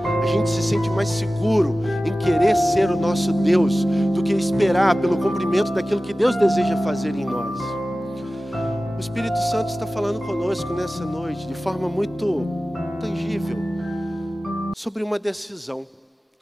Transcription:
X:1
M:6/8
L:1/16
Q:3/8=57
K:C
V:1 name="Harp"
[cec'e']4 [Bb]2 [Aa]4 [Gg]2 | [Ff]12 | z2 [cc']2 [dd']2 [ee']4 [ff']2 | [ee']4 [dd']2 [cc']6 |
[ee']4 [ff']2 [ee']4 [cc']2 | [dd']12 | [ee']4 [aa']2 [gg']4 [dd']2 |]
V:2 name="Harp"
[A,,,A,,A,B,A] E B, A, E B, A, E B, A, E B, | D,, E C G, E C G, E C G, E C | C,,2 G,2 B,2 D2 B,2 G,2 | C,,2 A,2 [B,D]2 C,,2 A,2 [CE]2 |
A,,,2 A,2 C2 E2 C2 A,2 | D,,2 F,2 C2 E2 C2 F,2 | E,,2 G,2 B,2 E2 B,2 G,2 |]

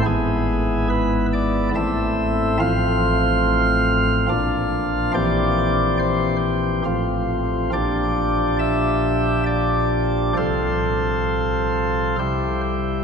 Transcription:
X:1
M:3/4
L:1/8
Q:1/4=70
K:Am
V:1 name="Pipe organ"
^G2 B d e2 | [K:F] f6 | d2 c z3 | d2 e2 d2 |
c4- c z |]
V:2 name="Pipe organ" clef=bass
[^G,,,^G,,B,E]4 [A,,,A,,A,CE]2 | [K:F] [A,,,A,,F,CF]4 [B,,,B,,F,DF]2 | [B,,,B,,E,CG]4 [A,,,A,,F,CF]2 | [B,,,B,,F,DG]6 |
[C,,C,F,FA]4 [C,,C,G,EG]2 |]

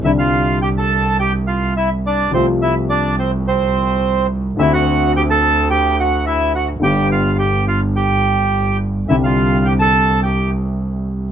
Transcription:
X:1
M:4/4
L:1/16
Q:1/4=106
K:Gmix
V:1 name="Bandoneon"
[Ee] [Ff]3 [Gg] [Aa]3 [Gg]2 [Ff]2 [Ee]2 [Dd]2 | [Cc]2 [Ee]2 [Dd]2 [Cc]2 [Cc]6 z2 | [Ee] [^F^f]3 [Gg] [Aa]3 [Gg]2 [Ff]2 [Ee]2 [Ff]2 | [Gg]2 [Ff]2 [Gg]2 [Ff]2 [Gg]6 z2 |
[Ee] [Ff]3 [Gg] [Aa]3 [Gg]2 z6 |]
V:2 name="Grand piano" clef=bass
[C,,C,D,G,D]16 | [C,,C,F,A,F]16 | [D,,D,A,C^F]16 | [G,,,G,,D,G,B,G]16 |
[C,,C,D,CDG]16 |]
V:3 name="Double bass" clef=bass
C,,16 | C,,16 | D,,16 | G,,,16 |
C,,16 |]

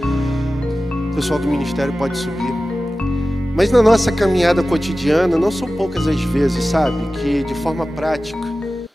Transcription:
X:1
M:5/4
L:1/8
Q:1/4=101
K:Gb
V:1 name="Marimba"
^C2 ^A C ^F ^A,2 F A, A | D2 B D A D2 A D B | E2 B E A B,2 A B, B |]
V:2 name="Cello" clef=bass
^D,2 ^E,8 | G,8- G,2 | F,4 E,4- E, z |]
V:3 name="Fretless electric bass" clef=bass
=B,,,8- B,,,2 | G,,,8- G,,,2 | B,,,8- B,,,2 |]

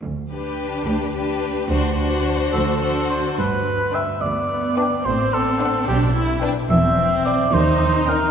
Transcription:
X:1
M:6/8
L:1/8
Q:3/8=72
K:G
V:1 name="Violin section"
z B3 B2 | c c3 c2 | z2 g z2 g | z2 f z2 g |
z2 g z2 g |]
V:2 name="Cor anglais"
z6 | z3 A2 c | B2 e d2 d | c A2 G z2 |
e2 d c2 _B |]
V:3 name="Violin section"
z G3 G2 | F F3 F2 | z2 [DB] z2 [DB] | z2 [Dc] z2 [DB] |
z2 [Cc] z2 [_D_B] |]
V:4 name="Viola section"
z D3 D2 | D D3 D2 | z3 B,3 | C3 D E D |
C3 _E3 |]
V:5 name="Cello section" clef=bass
D,,3 D,,3 | D,,3 D,,3 | G,,3 D,,3 | A,,3 B,,3 |
E,,3 _E,,3 |]
V:6 name="Double bass section" clef=bass
D,,3 D,,3 | D,,3 D,,3 | G,,,2 z4 | A,,,2 z B,,,2 z |
E,,,2 z _E,,2 z |]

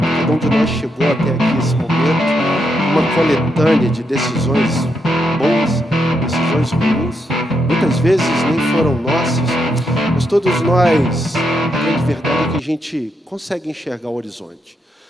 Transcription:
X:1
M:4/4
L:1/16
Q:1/4=152
K:Clyd
V:1 name="Overdriven electric guitar" clef=bass
[E,,B,,E,]2 [E,,B,,] z [E,,B,,] [D,A,] [E,,B,,]2 z2 [E,,B,,] z [E,,B,,]2 [A,,E,] [E,,B,,] | [E,,B,,]2 z [E,,B,,E,]3 [D,A,D]2 [F,,^C,F,]2 [E,,B,,E,]2 [G,,D,G,]2 [E,,B,,] [B,,F,] | [E,,B,,E,]2 [E,,B,,] z [E,,B,,] [D,A,] [E,,B,,]2 z2 [E,,B,,] z [E,,B,,]2 [A,,E,] [E,,B,,] | [E,,B,,]2 z [E,,B,,E,]3 z [D,A,D]2 [E,,B,,]2 z [E,,B,,E,]2 [E,,B,,] [E,,B,,] |
[E,,B,,E,]2 [E,,B,,] z [E,,B,,] [D,A,] [E,,B,,]2 z2 [E,,B,,] z [E,,B,,]2 [A,,E,] [E,,B,,] | [E,,B,,]2 z [E,,B,,E,]3 z [D,A,D]2 [E,,B,,]2 z [E,,B,,E,]2 [E,,B,,] [E,,B,,] | [E,,B,,E,]2 [E,,B,,] z [E,,B,,] [D,A,] [E,,B,,]2 z2 [E,,B,,] z [E,,B,,]2 [A,,E,] [E,,B,,] | [E,,B,,]2 z [E,,B,,E,]3 z [D,A,D]2 [E,,B,,]2 z [E,,B,,E,]2 [E,,B,,] [E,,B,,] |]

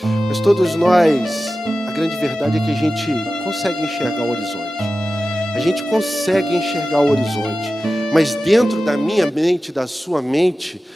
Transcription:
X:1
M:3/4
L:1/16
Q:1/4=78
K:Am
V:1 name="Violin"
c3 e d e d f e4 | f12 | e6 d2 f4 | e g f e d4 c3 d |]
V:2 name="Nylon-string guitar"
A,,4 [A,C]4 [A,C]4 | A,,4 [B,D]4 [B,D]4 | ^G,,4 [B,D]4 [B,D]4 | A,,4 [A,E]4 [A,E]4 |]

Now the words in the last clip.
mas todos nós, a grande verdade é que a gente consegue enxergar o horizonte. A gente consegue enxergar o horizonte, mas dentro da minha mente, da sua mente